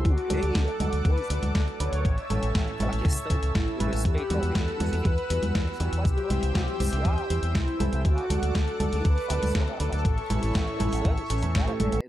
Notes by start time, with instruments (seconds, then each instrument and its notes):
0.05 fingered electric bass D2, analog polysynth F#4, analog synth pad A4 D5 F#5 D6, kick, closed hi-hat
0.18 closed hi-hat
0.30 fingered electric bass D2, grand piano F#3 A3 D4 A4, closed hi-hat, high conga
0.43 fingered electric bass D2, closed hi-hat
0.55 fingered electric bass D2, analog polysynth A4, kick, snare, closed hi-hat
0.68 closed hi-hat
0.80 fingered electric bass D2, grand piano F#3 A3 D4 A4, closed hi-hat, high conga
0.92 fingered electric bass D2, closed hi-hat
1.05 fingered electric bass D2, analog polysynth B4, kick, closed hi-hat
1.18 closed hi-hat
1.30 fingered electric bass D2, grand piano F#3 A3 D4 A4, closed hi-hat
1.42 fingered electric bass D2, closed hi-hat, high conga
1.55 fingered electric bass D2, analog polysynth A4, kick, snare, closed hi-hat
1.68 closed hi-hat
1.80 fingered electric bass D2, grand piano F#3 A3 D4 B4, analog polysynth C#5, closed hi-hat
1.92 fingered electric bass D2, closed hi-hat
2.05 fingered electric bass A1, analog synth pad C#5 E5 A5 E6, kick, closed hi-hat
2.18 closed hi-hat
2.30 fingered electric bass A1, grand piano A2 E3 A3 C#4 A4, closed hi-hat, high conga
2.43 fingered electric bass A1, closed hi-hat
2.55 fingered electric bass A1, kick, snare, closed hi-hat
2.68 closed hi-hat
2.80 fingered electric bass A1, grand piano A2 E3 A3 C#4 A4, closed hi-hat, high conga
2.93 fingered electric bass A1, closed hi-hat
3.05 fingered electric bass C#2, kick, closed hi-hat
3.18 closed hi-hat
3.30 fingered electric bass C#2, grand piano A2 E3 A3 C#4 A4, kick, closed hi-hat
3.43 fingered electric bass C#2, closed hi-hat
3.55 fingered electric bass A1, analog polysynth E4, kick, snare, closed hi-hat
3.68 closed hi-hat
3.80 fingered electric bass A1, grand piano E3 A3 C#4 B4, closed hi-hat, high conga
3.93 fingered electric bass A1, closed hi-hat
4.05 fingered electric bass E2, analog polysynth G4, analog synth pad B4 F#5, kick, closed hi-hat
4.18 closed hi-hat
4.30 fingered electric bass E2, grand piano E3 G3 B3 F#4, closed hi-hat, high conga
4.43 fingered electric bass E2, closed hi-hat
4.55 fingered electric bass E2, analog polysynth A4, kick, snare, closed hi-hat
4.68 closed hi-hat
4.80 fingered electric bass E2, grand piano E3 G3 B3 F#4, closed hi-hat, high conga
4.93 fingered electric bass E2, closed hi-hat
5.05 fingered electric bass E2, analog polysynth B4, kick, closed hi-hat
5.18 closed hi-hat
5.30 fingered electric bass E2, grand piano E3 G3 B3 F#4, closed hi-hat
5.43 fingered electric bass E2, closed hi-hat, high conga
5.55 fingered electric bass E2, kick, snare, closed hi-hat
5.68 closed hi-hat
5.80 fingered electric bass E2, grand piano E3 G3 B3 G4, analog polysynth F#4, closed hi-hat
5.92 fingered electric bass E2, closed hi-hat
6.05 fingered electric bass C2, analog polysynth G4, analog synth pad C5 E5 G5, kick, closed hi-hat
6.18 closed hi-hat
6.30 fingered electric bass C2, grand piano E3 G3 C4 G4, analog polysynth G4, closed hi-hat, high conga
6.43 fingered electric bass C2, closed hi-hat
6.55 fingered electric bass C2, kick, snare, closed hi-hat
6.68 closed hi-hat
6.80 fingered electric bass C2, grand piano E3 G3 C4 G4, closed hi-hat, high conga
6.93 fingered electric bass C2, closed hi-hat
7.05 fingered electric bass E2, kick, closed hi-hat
7.18 closed hi-hat
7.30 fingered electric bass E2, grand piano E3 G3 C4 G4, closed hi-hat
7.43 fingered electric bass E2, closed hi-hat
7.55 fingered electric bass C2, analog polysynth E4, kick, snare, closed hi-hat
7.68 closed hi-hat
7.80 fingered electric bass C2, grand piano E3 G3 C4 A4, closed hi-hat, high conga
7.92 fingered electric bass C2, closed hi-hat
8.05 fingered electric bass D2, analog polysynth F#4, analog synth pad A4 D5 F#5 D6, kick, closed hi-hat
8.18 closed hi-hat
8.30 fingered electric bass D2, grand piano F#3 A3 D4 A4, closed hi-hat, high conga
8.42 fingered electric bass D2, closed hi-hat
8.55 fingered electric bass D2, kick, snare, closed hi-hat
8.68 closed hi-hat
8.80 fingered electric bass D2, grand piano F#3 A3 D4 A4, closed hi-hat, high conga
8.93 fingered electric bass D2, closed hi-hat
9.05 fingered electric bass D2, analog polysynth B4, kick, closed hi-hat
9.18 closed hi-hat
9.30 fingered electric bass D2, grand piano F#3 A3 D4 A4, closed hi-hat
9.42 fingered electric bass D2, closed hi-hat, high conga
9.55 fingered electric bass D2, kick, snare, closed hi-hat
9.68 closed hi-hat
9.80 fingered electric bass D2, grand piano F#3 A3 D4 B4, analog polysynth A4, closed hi-hat
9.92 fingered electric bass D2, closed hi-hat
10.05 fingered electric bass A1, analog polysynth A4, analog synth pad C#5 E5 C#6, kick, closed hi-hat
10.18 closed hi-hat
10.30 fingered electric bass A1, grand piano A2 E3 A3 C#4 A4, analog polysynth E4, closed hi-hat, high conga
10.42 fingered electric bass A1, closed hi-hat
10.55 fingered electric bass A1, kick, snare, closed hi-hat
10.68 closed hi-hat
10.80 fingered electric bass A1, grand piano A2 E3 A3 C#4 A4, closed hi-hat, high conga
10.92 fingered electric bass A1, closed hi-hat
11.05 fingered electric bass A1, kick, closed hi-hat
11.17 closed hi-hat
11.30 fingered electric bass A1, grand piano A2 E3 A3 C#4 A4, analog polysynth C#4 C#5, closed hi-hat
11.42 fingered electric bass E2, grand piano A2 E3 A3 C#4 A4, closed hi-hat
11.55 fingered electric bass A1, analog polysynth A3 A4, kick, snare, closed hi-hat
11.67 grand piano A2 E3 A3 C#4 G4, closed hi-hat
11.80 fingered electric bass A1, grand piano E3 A3 C#4 A4, closed hi-hat, high conga
11.92 fingered electric bass A1, closed hi-hat